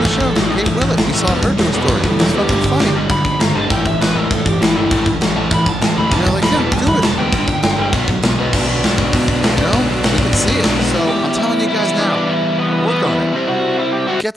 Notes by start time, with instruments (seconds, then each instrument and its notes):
Already playing: lead electric guitar A4
0.05 picked electric bass A1, overdriven electric guitar A2 E3 A3, kick, crash
0.20 picked electric bass A1, overdriven electric guitar A2 E3, kick
0.35 picked electric bass A1, overdriven electric guitar A2 E3, snare, crash
0.51 picked electric bass A1, overdriven electric guitar A2 E3 A3
0.66 picked electric bass A2, overdriven electric guitar A2 E3, kick, crash
0.82 picked electric bass A1, overdriven electric guitar A2 E3, kick
0.97 picked electric bass A1, overdriven electric guitar A2 E3, snare, crash
1.13 picked electric bass A1, overdriven electric guitar A2 E3 A3
1.27 picked electric bass E1, overdriven electric guitar E3 G3 B3, kick, crash
1.43 overdriven electric guitar E3 G3, kick
1.58 picked electric bass E1, overdriven electric guitar E3 G3, snare, crash
1.73 picked electric bass E1, overdriven electric guitar E3 G3 B3, lead electric guitar G4 B4
1.88 picked electric bass E2, overdriven electric guitar E3 G3, lead electric guitar G4 B4, kick, crash
2.04 picked electric bass D2, overdriven electric guitar E3 G3, lead electric guitar E4 A4, kick
2.19 picked electric bass E1, overdriven electric guitar E3 G3, lead electric guitar E4 A4, snare, crash
2.34 picked electric bass D2, overdriven electric guitar E3 G3 B3, lead electric guitar G4
2.49 picked electric bass G1, overdriven electric guitar G2 D3 G3, kick, crash
2.64 picked electric bass G1, overdriven electric guitar G2 D3, kick
2.79 picked electric bass G1, overdriven electric guitar G2 D3, snare, crash
2.95 picked electric bass G1, overdriven electric guitar G2 D3 G3
3.10 picked electric bass G2, overdriven electric guitar G2 D3, lead electric guitar B5, kick, crash
3.25 picked electric bass G1, overdriven electric guitar G2 D3, kick
3.40 picked electric bass G1, overdriven electric guitar G2 D3, lead electric guitar A#5, snare, crash
3.54 picked electric bass G1, overdriven electric guitar G2 D3 G3, lead electric guitar A5
3.70 picked electric bass A1, overdriven electric guitar A2 E3 A3, lead electric guitar G5, kick, crash
3.86 overdriven electric guitar A2 E3, lead electric guitar E5, kick
4.00 picked electric bass A1, overdriven electric guitar A2 E3, lead electric guitar B4, snare, crash
4.15 picked electric bass A1, overdriven electric guitar A2 E3 A3, lead electric guitar A#4
4.31 overdriven electric guitar A2 E3, picked electric bass A2, lead electric guitar A4, kick, crash
4.46 picked electric bass G1, overdriven electric guitar A2 E3, lead electric guitar G4, kick
4.61 picked electric bass A1, overdriven electric guitar A2 E3, lead electric guitar E4, snare, crash
4.76 picked electric bass G1, overdriven electric guitar A2 E3 A3, lead electric guitar E4
4.91 picked electric bass A1, overdriven electric guitar A2 E3 A3, kick, crash
5.06 picked electric bass A1, overdriven electric guitar A2 E3, kick
5.21 picked electric bass A1, overdriven electric guitar A2 E3, snare, crash
5.36 picked electric bass A1, overdriven electric guitar A2 E3 A3, lead electric guitar A5
5.51 overdriven electric guitar A2 E3, picked electric bass A2, lead electric guitar B5, kick, crash
5.66 picked electric bass A1, overdriven electric guitar A2 E3, lead electric guitar A5, kick
5.81 picked electric bass A1, overdriven electric guitar A2 E3, lead electric guitar A5, snare, crash
5.96 picked electric bass D2, overdriven electric guitar A2 E3 A3, lead electric guitar B5
6.11 picked electric bass E1, overdriven electric guitar E3 G3 B3, lead electric guitar A5, kick, crash
6.27 overdriven electric guitar E3 G3, lead electric guitar A5, kick
6.42 picked electric bass E1, overdriven electric guitar E3 G3, lead electric guitar B5, snare, crash
6.57 picked electric bass E1, overdriven electric guitar E3 G3 B3, lead electric guitar A5
6.72 picked electric bass E2, overdriven electric guitar E3 G3, lead electric guitar A5, kick, crash
6.87 picked electric bass D2, overdriven electric guitar E3 G3, lead electric guitar B5, kick
7.02 picked electric bass E1, overdriven electric guitar E3 G3, lead electric guitar A5, snare, crash
7.17 picked electric bass D2, overdriven electric guitar E3 G3 B3, lead electric guitar G5
7.32 picked electric bass G1, overdriven electric guitar G2 D3 G3, kick, crash
7.48 picked electric bass G1, overdriven electric guitar G2 D3, kick
7.63 picked electric bass G1, overdriven electric guitar G2 D3, snare, crash
7.78 picked electric bass G1, overdriven electric guitar G2 D3 G3
7.93 picked electric bass B1, overdriven electric guitar B2 F#3 B3, kick, crash
8.08 picked electric bass B1, overdriven electric guitar B2 F#3, kick
8.22 picked electric bass B1, overdriven electric guitar B2 F#3, snare, crash
8.38 picked electric bass B1, overdriven electric guitar B2 F#3 B3
8.53 picked electric bass B1, overdriven electric guitar B2 F#3 B3 D4, kick, crash
8.68 picked electric bass B1, overdriven electric guitar B2 F#3 B3 D4
8.83 picked electric bass B1, overdriven electric guitar B2 F#3 B3 D4, snare, open hi-hat
8.98 picked electric bass B1, overdriven electric guitar B2 F#3 B3 D4, kick
9.13 picked electric bass B2, overdriven electric guitar B2 F#3 B3 D4, kick, open hi-hat
9.28 picked electric bass B1, overdriven electric guitar B2 F#3 B3 D4, kick
9.43 picked electric bass B1, overdriven electric guitar B2 F#3 B3 D4, snare, open hi-hat
9.58 picked electric bass B1, overdriven electric guitar B2 F#3 B3 D4, kick
9.73 picked electric bass B1, overdriven electric guitar B2 F#3 B3 D4, kick, open hi-hat
9.88 picked electric bass B1, overdriven electric guitar B2 F#3 B3 D4
10.03 picked electric bass B1, overdriven electric guitar B2 F#3 B3 D4, snare, open hi-hat
10.18 overdriven electric guitar B2 F#3 B3 D4, kick
10.33 picked electric bass B1, overdriven electric guitar B2 F#3 B3 D4, kick, open hi-hat
10.48 picked electric bass F#2, overdriven electric guitar B2 F#3 B3 D4, kick
10.63 picked electric bass B1, overdriven electric guitar B2 F#3 B3 D4, snare, open hi-hat
10.78 picked electric bass B1, overdriven electric guitar B2 F#3 B3 D4, snare
10.93 overdriven electric guitar E3 G3 B3
10.97 overdriven electric guitar E4
11.08 lead electric guitar G4 G5
11.39 lead electric guitar E4 E5
11.68 overdriven electric guitar G3 B3 E4, lead electric guitar E4 E5
11.72 overdriven electric guitar E3
11.83 overdriven electric guitar E3 G3 B3 E4
11.98 lead electric guitar D4 D5
12.12 overdriven electric guitar E3 G3 B3 E4
12.28 lead electric guitar E4 E5
12.58 lead electric guitar B3 B4
12.72 lead electric guitar B3 B4
12.88 overdriven electric guitar E3 G3 B3 E4
13.03 overdriven electric guitar E3 G3 B3 E4
13.33 overdriven electric guitar C3 G3 C4 E4
13.48 lead electric guitar F#4 F#5
13.79 lead electric guitar E4 E5
13.92 lead electric guitar G4 G5
14.07 overdriven electric guitar C3 G3 C4 E4, lead electric guitar F#4 F#5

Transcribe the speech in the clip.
the show. Kate Willett. We saw her do a story. It was fucking funny. And they're like, yeah, do it. You know, we could see it. So I'm telling you guys now, work on it. Get